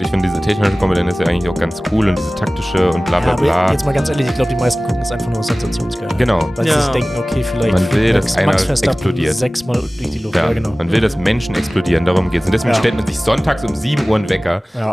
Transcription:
<<
  \new Staff \with { instrumentName = "Clean electric guitar" } { \time 4/4 \key d \phrygian \tempo 4 = 99 g'2. ees''8 c''8 | bes'8 g'8 a'8 bes'8 g'8 ees'8 f'4~ | f'2 bes'8 bes'8 c''8 d''8~ | d''2. r4 |
r1 | r1 | }
  \new Staff \with { instrumentName = "Analog synth pad" } { \clef bass \time 4/4 \key d \phrygian << { <ees g f'>1~ | <ees g f'>1 | <d f f'>1~ | <d f f'>1 |
<d f f'>1~ | <d f f'>1 | } \\ { bes1~ | bes1~ | bes1~ | bes1 |
a1~ | a1 | } >> }
  \new Staff \with { instrumentName = "FM bass" } { \clef bass \time 4/4 \key d \phrygian ees,16 r16 ees,16 r8 ees,16 ees,16 r16 ees,16 r16 ees,16 r16 ees,16 r16 d,16 r16 | ees,16 r16 ees,16 r8 ees,16 ees,16 r16 ees,16 r16 ees,16 r16 ees,16 r16 a,,16 r16 | bes,,16 r16 bes,,16 r8 bes,,16 bes,,16 r16 bes,,16 r16 bes,,16 r16 bes,,16 r16 a,,16 r16 | bes,,16 r16 bes,,16 r8 bes,,16 bes,,16 r16 bes,,16 r16 bes,,16 r4 r16 |
d,16 r16 d,16 r8 d,16 d,16 r16 d,16 r16 d,16 r16 d,16 r16 c,16 r16 | d,16 r16 d,16 r8 d,16 d,16 r16 d,16 r16 d,16 r16 d,16 r16 a,,16 r16 | }
  \new DrumStaff \with { instrumentName = "Drums" } \drummode { \time 4/4 <hh bd>16 hh16 hh16 hh16 <hc hh bd sn>16 hh16 hh16 hh16 <hh bd>16 hh16 hh16 hh16 <hc hh bd sn>16 hh16 hho16 hh16 | <hh bd>16 hh16 hh16 hh16 <hc hh bd sn>16 hh16 hh16 hh16 <hh bd>16 hh16 hh16 hh16 <hc hh bd sn>16 hh16 hho16 hh16 | <hh bd>16 hh16 hh16 hh16 <hc hh bd sn>16 hh16 hh16 hh16 <hh bd>16 hh16 hh16 hh16 <hc hh bd sn>16 hh16 hho16 hh16 | <hh bd>16 hh16 hh16 hh16 <hc hh bd sn>16 hh16 hh16 hh16 <hh bd>16 hh16 hh16 hh16 r4 |
<cymc hh bd>8 hh8 <hc hh sn>8 hh8 <hh bd>8 <hh bd>8 <hc hh sn>8 hh8 | <hh bd>8 hh8 <hc hh sn>8 <hh bd>8 <hh bd>8 hh8 <hc hh sn>8 hh8 | }
>>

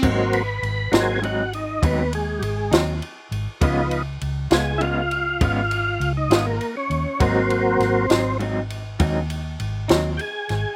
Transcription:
<<
  \new Staff \with { instrumentName = "Tonewheel organ" } { \time 12/8 \key aes \mixolydian \tempo 4. = 67 <ges bes c'>8 ces''4 <ges bes c' aes'>8 ges'8 ees'8 ces'8 aes8 <g aes>8 r4. | <f ces' ees'>8 r4 aes'8 <fes' f'>2~ <fes' f'>16 ees'8 bes8 des'8. | <ges bes c'>4. r2. r8 <g' aes'>4 | }
  \new Staff \with { instrumentName = "Clean electric guitar" } { \time 12/8 \key aes \mixolydian <aes, ges c' ees'>8 r4 <ges c' ees'>8 <aes, ges c' ees'>8 r8 <aes, ges c' ees'>8 r4 <ges c' ees'>8 r4 | <des aes ces' f'>8 r4 <aes ces' f'>8 <des aes ces' f'>8 r8 <des aes ces' f'>8 r4 <aes ces' f'>8 r4 | <aes, ges c' ees'>8 r4 <ges c' ees'>8 <aes, ges c' ees'>8 r8 <aes, ges c' ees'>8 r4 <ges c' ees'>8 r4 | }
  \new Staff \with { instrumentName = "Fingered electric bass" } { \clef bass \time 12/8 \key aes \mixolydian aes,,4 aes,,8 aes,,4. ees,4 aes,,8 ees,8 r8 aes,,16 r16 | des,4 des,8 des,4. aes,,4 des,8 aes,,8 r8 ees,16 r16 | aes,,4 aes,,8 aes,,4. ees,4 aes,,8 ees,8 r8 aes,,16 r16 | }
  \new DrumStaff \with { instrumentName = "Drums" } \drummode { \time 12/8 <cymc bd>8 cymr8 cymr8 <cymr sn>8 cymr8 cymr8 <bd cymr>8 cymr8 cymr8 <cymr sn>8 cymr8 cymr8 | <bd cymr>8 cymr8 cymr8 <cymr sn>8 cymr8 cymr8 <bd cymr>8 cymr8 cymr8 <cymr sn>8 cymr8 cymr8 | <bd cymr>8 cymr8 <cymr sn>8 <cymr sn>8 cymr8 cymr8 <bd cymr>8 cymr8 cymr8 <cymr sn>8 cymr8 <cymr sn>8 | }
>>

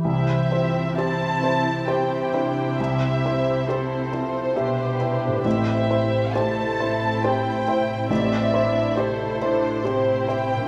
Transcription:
<<
  \new Staff \with { instrumentName = "Violin section" } { \time 3/4 \key c \major \tempo 4 = 68 e''4 a''4 g''4 | e''4 c''2 | e''4 a''4 g''4 | e''4 c''4. g''8 | }
  \new Staff \with { instrumentName = "Violin section" } { \time 3/4 \key c \major << { c''4 c''4 c''4~ | c''4 a'4 b'4 | c''4 c''2 | d''4 c''4 c''4 | } \\ { g'4 e'4 e'4~ | e'4 a'4 g'4 | g'4 a'4 e'4 | e'4 a'4 g'4 | } >> }
  \new Staff \with { instrumentName = "Felt piano" } { \time 3/4 \key c \major c,8 <e' c''>8 <g' c''>8 <e' c''>8 <g' c''>8 <e' c''>8 | c,8 <e' c''>8 <g' c''>8 <e' c''>8 <g' e''>8 <e' e''>8 | a,,8 <e' c''>8 <g' c''>8 <e' c''>8 <g' c''>8 <e' c''>8 | a,,8 <e' c''>8 <g' c''>8 <e' c''>8 <g' c''>8 <e' c''>8 | }
  \new Staff \with { instrumentName = "Harp" } { \time 3/4 \key c \major <e e' g' b''>2.~ | <e e' g' b''>2. | <a, e' g' c''>2.~ | <a, e' g' c''>2. | }
  \new Staff \with { instrumentName = "Viola section" } { \time 3/4 \key c \major << { e'8 f8 e'4 g'4 | g'4 e'8 f8 g'4 | e'4 e'2 | g'8 d'8 e'4 e'4 | } \\ { c'2 c'8 d'8 | c'8 c'8 c'4 d'8 d'8 | c'8 c'8 a8 c'8 c'8 c'8~ | c'4 a8 d'8 c'4 | } >> }
  \new Staff \with { instrumentName = "Cello section" } { \clef bass \time 3/4 \key c \major c2.~ | c2 b,4 | a,2.~ | a,2. | }
>>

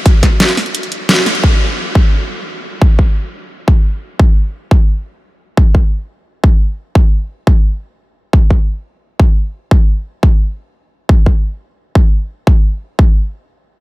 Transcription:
\new DrumStaff \with { instrumentName = "Drums" } \drummode { \time 4/4 \tempo 4 = 174 <hh bd>8 <hh bd sn>8 <hh sn>16 hh16 <hho sn>16 hh16 hh16 hh16 hh8 <hh sn>8 <hho sn>16 hh16 | bd4 r8 bd8 r4 r4 | bd8 bd8 r4 r8 bd8 r4 | bd4 r8 bd8 r4 r4 |
bd8 bd8 r4 r8 bd8 r4 | bd4 r8 bd8 r4 r4 | bd8 bd8 r4 r8 bd8 r4 | bd4 r8 bd8 r4 r4 |
bd8 bd8 r4 r8 bd8 r4 | bd4 r8 bd8 r4 r4 | }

